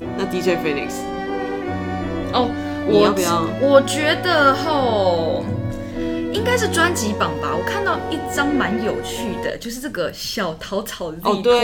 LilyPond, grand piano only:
\new Staff \with { instrumentName = "Grand piano" } { \time 4/4 \key b \minor \tempo 4 = 76 b,,8 <d' fis' b'>4 <d' fis' b'>8 fis,8 <d' fis' b'>4 <d' fis' b'>8 | a,8 <cis' fis' cis''>4 <cis' fis' cis''>8 g,8 <b e' e''>4 <b e' e''>8 | fis,8 <ais fis' cis''>4 <ais fis' cis''>8 cis,8 <ais fis' cis''>4 <ais fis' cis''>8 | }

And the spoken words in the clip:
那 DJ Phoenix，哦，我要不要？我觉得吼，应该是专辑榜吧。我看到一张蛮有趣的，就是这个小桃草的童